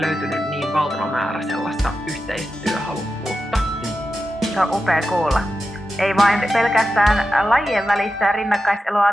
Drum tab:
CC |------|------|------|------|
HH |------|xxxxxx|xxxxxx|xxxxxx|
SD |------|---o--|---o--|---o--|
BD |------|o-----|o-----|o-----|

CC |x-----|
HH |------|
SD |------|
BD |o-----|